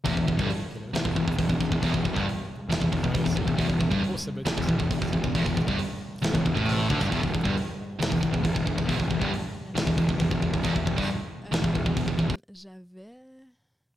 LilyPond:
<<
  \new Staff \with { instrumentName = "Distorted electric guitar" } { \clef bass \time 4/4 \key e \minor \tempo 4 = 136 e,16 e,16 e,16 g,16 r4 e,16 e,16 e,16 e,16 e,16 e,16 e,16 e,16 | e,16 e,16 e,16 g,16 r4 e,16 e,16 e,16 e,16 e,16 e,16 e,16 e,16 | e,16 e,16 e,16 g,16 r4 e,16 e,16 e,16 e,16 e,16 e,16 e,16 e,16 | e,16 e,16 e,16 g,16 r4 e,16 e,16 e,16 a,8. d16 g,16 |
e,16 e,16 e,16 g,16 r4 e,16 e,16 e,16 e,16 e,16 e,16 e,16 e,16 | e,16 e,16 e,16 g,16 r4 e,16 e,16 e,16 e,16 e,16 e,16 e,16 e,16 | e,16 e,16 e,16 g,16 r4 e,16 e,16 e,16 e,16 e,16 e,16 e,16 e,16 | }
  \new Staff \with { instrumentName = "Distorted electric guitar" } { \clef bass \time 4/4 \key e \minor e,16 e,16 e,16 g,16 r4 e,16 e,16 e,16 e,16 e,16 e,16 e,16 e,16 | e,16 e,16 e,16 g,16 r4 e,16 e,16 e,16 e,16 e,16 e,16 e,16 e,16 | e,16 e,16 e,16 g,16 r4 e,16 e,16 e,16 e,16 e,16 e,16 e,16 e,16 | e,16 e,16 e,16 g,16 r4 e,16 e,16 e,16 a,8. d16 g,16 |
e,16 e,16 e,16 g,16 r4 e,16 e,16 e,16 e,16 e,16 e,16 e,16 e,16 | e,16 e,16 e,16 g,16 r4 e,16 e,16 e,16 e,16 e,16 e,16 e,16 e,16 | e,16 e,16 e,16 g,16 r4 e,16 e,16 e,16 e,16 e,16 e,16 e,16 e,16 | }
  \new Staff \with { instrumentName = "Picked electric bass" } { \clef bass \time 4/4 \key e \minor e,,16 e,,16 e,,16 g,,16 r4 e,,16 e,,16 e,,16 e,,16 e,,16 e,,16 e,,16 e,,16 | e,,16 e,,16 e,,16 g,,16 r4 e,,16 e,,16 e,,16 e,,16 e,,16 e,,16 e,,16 e,,16 | e,,16 e,,16 e,,16 g,,16 r4 e,,16 e,,16 e,,16 e,,16 e,,16 e,,16 e,,16 e,,16 | e,,16 e,,16 e,,16 g,,16 r4 e,,16 e,,16 e,,16 a,,8. d,16 g,,16 |
e,,16 e,,16 e,,16 g,,16 r4 e,,16 e,,16 e,,16 e,,16 e,,16 e,,16 e,,16 e,,16 | e,,16 e,,16 e,,16 g,,16 r4 e,,16 e,,16 e,,16 e,,16 e,,16 e,,16 e,,16 e,,16 | e,,16 e,,16 e,,16 g,,16 r4 e,,16 e,,16 e,,16 e,,16 e,,16 e,,16 e,,16 e,,16 | }
  \new DrumStaff \with { instrumentName = "Drums" } \drummode { \time 4/4 <hho bd>16 bd16 bd16 bd16 hho4 <hho sn>16 bd16 bd16 bd16 <hho bd>16 bd16 bd16 bd16 | <hho bd>16 bd16 bd16 bd16 hho4 <hho sn>16 bd16 bd16 bd16 <hho bd>16 bd16 bd16 bd16 | <hho bd>16 bd16 bd16 bd16 hho4 <hho sn>16 bd16 bd16 bd16 <hho bd>16 bd16 bd16 bd16 | <hho bd>16 bd16 bd16 bd16 hho4 <hho sn>16 bd16 bd16 bd16 hho8 bd16 bd16 |
<hho bd>16 bd16 bd16 bd16 hho4 <hho sn>16 bd16 bd16 bd16 <hho bd>16 bd16 bd16 bd16 | <hho bd>16 bd16 bd16 bd16 hho4 <hho sn>16 bd16 bd16 bd16 <hho bd>16 bd16 bd16 bd16 | <hho bd>16 bd16 bd16 bd16 hho4 <hho sn>16 bd16 bd16 bd16 <hho bd>16 bd16 bd16 bd16 | }
>>